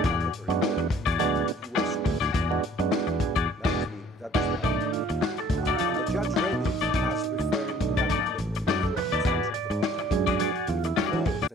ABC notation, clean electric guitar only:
X:1
M:4/4
L:1/16
Q:"Swing 16ths" 1/4=104
K:E
V:1 name="Clean electric guitar"
[FG=d]2 z4 z [FGd] [FGd]2 z2 [FGd] z2 [FGd] | [FG=d]2 z4 z [FGd] z [FGd]2 z3 [FGd]2 | [DA=d]2 z4 z [^DA=d] [^DA=d]2 z2 [^DA=d] z2 [^DA=d] | [DA=d]2 z4 z [^DA=d] [^DA=d]2 z2 [^DA=d] z2 [^DA=d] |
[FG=d]2 z4 z [FGd] [FGd]2 z2 [FGd] z2 [FGd] |]